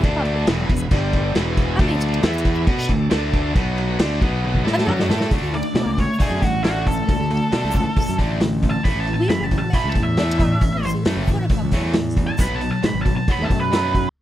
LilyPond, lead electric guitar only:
\new Staff \with { instrumentName = "Lead electric guitar" } { \time 4/4 \key d \lydian \tempo 4 = 136 r1 | r1 | r1 | r8 d''4 cis''8 gis'8 fis'8 fis'8 a'8~ |
a'2~ a'8 r8 \tuplet 3/2 { r4 a''8 } | \tuplet 3/2 { b''8 a''8 a''8 b''8 a''8 a''8 b''8 a''8 e''8~ } e''4~ | e''8 r2 r8 \tuplet 3/2 { r4 a''8 } | \tuplet 3/2 { b''8 a''8 a''8 b''8 a''8 a''8 b''8 a''8 b'8~ } b'4 | }